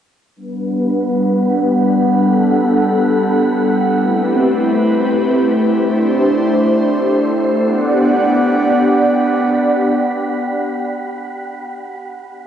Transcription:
0.36 analog synth pad G3 B3 D4 B4 F#5, synth texture G4 F#5 B5
2.18 analog synth pad A4
4.00 analog synth pad A3 C4 E4 G4 B4, synth texture C4 A4 G5
5.82 analog synth pad D4 C5, synth texture D4 A4 E5 C6
7.64 analog synth pad B3 D4 G4 D5 F#5, synth texture G4 F#5 B5

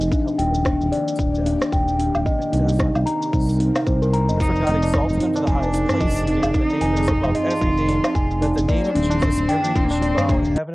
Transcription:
Already playing: ambient pad F3 C4 G#4 D#5
0.01 analog synth bass F1, shaker
0.12 ambient pad D#3, steel tongue drum D4, kick, shaker
0.28 ambient pad A#3, shaker
0.38 analog synth bass D#1, steel tongue drum G5, open hi-hat
0.54 shaker
0.65 steel tongue drum D4, kick, cross-stick, shaker
0.70 ambient pad G4
0.81 analog synth bass D#1, shaker
0.92 steel tongue drum D5, open hi-hat
1.08 ambient pad D5, shaker
1.19 analog synth bass D#1, steel tongue drum D4, kick, shaker
1.35 shaker
1.46 steel tongue drum D4, open hi-hat
1.62 cross-stick, shaker
1.72 analog synth bass D#1, steel tongue drum G5, kick, shaker
1.88 shaker
1.99 steel tongue drum D4, open hi-hat
2.15 analog synth bass D#1, low woodblock, shaker
2.25 ambient pad C3, steel tongue drum D#5, kick, shaker
2.34 ambient pad C4
2.42 shaker
2.52 analog synth bass C2, steel tongue drum D#4, open hi-hat
2.64 ambient pad A#4 C5
2.69 shaker
2.79 steel tongue drum D#4, kick, cross-stick, shaker
2.95 analog synth bass C2, low woodblock, shaker
3.06 steel tongue drum A#5, open hi-hat
3.22 shaker
3.33 analog synth bass C2, steel tongue drum D#4, kick, shaker
3.49 shaker
3.60 steel tongue drum D#4, open hi-hat
3.75 cross-stick, low woodblock, shaker
3.86 analog synth bass C2, steel tongue drum C5, kick, shaker
4.02 steel tongue drum A#4, shaker
4.13 steel tongue drum A#5, open hi-hat
4.29 analog synth bass F1, steel tongue drum D#5, shaker
4.40 ambient pad F3, cello D#4, steel tongue drum D#4, kick, shaker
4.55 tabla tin, shaker
4.67 analog synth bass F1, steel tongue drum D#5, open hi-hat
4.82 tabla na, shaker
4.94 steel tongue drum D#4, kick, cross-stick, tabla ge, shaker
5.09 analog synth bass F1, shaker
5.14 ambient pad G#4
5.20 steel tongue drum D#4, open hi-hat
5.36 tabla na, shaker
5.47 analog synth bass F1, cello D4, steel tongue drum G#5, kick, shaker
5.62 tabla na, shaker
5.74 steel tongue drum D#4, open hi-hat, tabla na
5.89 cross-stick, tabla ge, shaker
6.01 analog synth bass F1, steel tongue drum D#5, kick, shaker
6.16 shaker
6.27 steel tongue drum D#4, open hi-hat
6.42 analog synth bass F1, tabla tin, low woodblock, shaker
6.54 cello D#4, steel tongue drum D#4, kick, shaker
6.70 tabla tin, shaker
6.81 analog synth bass F1, steel tongue drum G#5, open hi-hat
6.97 tabla na, shaker
7.08 steel tongue drum D#4, kick, cross-stick, tabla ge, shaker
7.24 analog synth bass F1, low woodblock, shaker
7.35 cello F4, steel tongue drum D#5, open hi-hat
7.50 tabla na, shaker
7.61 analog synth bass F1, steel tongue drum D#4, kick, shaker
7.77 shaker
7.88 steel tongue drum D#4, open hi-hat, tabla na, tabla tin
8.04 cross-stick, tabla na, low woodblock, shaker
8.15 analog synth bass F1, steel tongue drum G#5, kick, shaker
8.31 tabla tin, shaker
8.42 steel tongue drum D#4, open hi-hat, tabla na, tabla tin
8.57 analog synth bass F1, tabla tin, shaker
8.68 ambient pad D#3, cello A#3, steel tongue drum D5, kick, shaker
8.84 ambient pad A#3, tabla tin, shaker
8.89 cello D4
8.95 analog synth bass D#1, cello C4, steel tongue drum D4, open hi-hat
9.10 tabla na, shaker
9.22 steel tongue drum D4, kick, cross-stick, tabla ge, shaker
9.29 ambient pad G4
9.38 analog synth bass D#1, shaker
9.49 cello D4, steel tongue drum G5, open hi-hat
9.64 ambient pad D5, tabla na, shaker
9.76 analog synth bass D#1, cello C4, steel tongue drum D4, kick, shaker
9.84 cello A#3
9.91 cello C4, tabla na, shaker
10.02 steel tongue drum D5, open hi-hat, tabla na
10.18 cross-stick, tabla ge, shaker
10.29 analog synth bass D#1, cello A#3, steel tongue drum D4, kick, shaker
10.45 shaker

